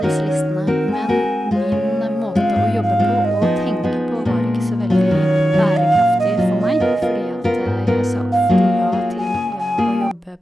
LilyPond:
<<
  \new Staff \with { instrumentName = "Ocarina" } { \time 4/4 \key aes \major \tempo 4 = 142 des''8 des''4 bes'8 aes''4. des''8~ | \key des \major des''4. f''4 f''4 ees''8~ | ees''4 r2 r8 des''8~ | des''4. f''4 ees''4 ees''8~ |
ees''4 r2 r8 f''8~ | f''4. aes''4 aes''4 g''8 | }
  \new Staff \with { instrumentName = "Nylon-string guitar" } { \time 4/4 \key aes \major << { <des' ges' bes'>4 r8 <c' ges' bes'>4 <c' ges' bes'>4 <aes f'>8~ | \key des \major <aes f'>4 r8 <aes c' f'>4. <aes c' f'>8 r8 | <ces' ees' aes'>4 <ces' ees' aes'>4 <aes ces' d'>4 r8 <ges des' f'>8~ | <ges des' f'>4 <ges des' f'>2 <ges des' f'>8 r8 |
<ces' f' bes'>8 <ces' f' bes'>4 <ces' f' bes'>4 <ces' f' bes'>4. | <bes f' aes'>4 <bes f' aes'>4. r8 <bes f' aes'>8 r8 | } \\ { ees2 aes2 | des2 aes,2 | f2 bes,2 | ees2 bes,2 |
des2 aes,2 | ges2 des2 | } >> }
>>